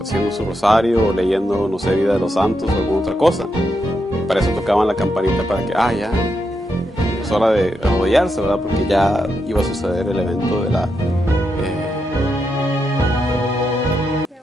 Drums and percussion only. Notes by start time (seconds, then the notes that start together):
0.97 taiko
2.68 taiko
3.54 taiko
4.40 taiko
5.27 taiko
6.12 taiko
6.98 taiko
7.85 taiko
8.70 taiko
9.56 taiko
10.43 taiko high
10.71 taiko low-mid
10.99 taiko low
11.27 taiko
12.14 taiko
12.99 taiko
13.85 taiko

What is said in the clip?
haciendo su rosario o leyendo, no sé, vida de los santos o alguna otra cosa. Y para eso tocaban la campanita para que, ah, ya, es hora de arrodillarse, ¿verdad? Porque ya iba a suceder el evento de la... eh, Tengo una pregunta acerca de la iglesia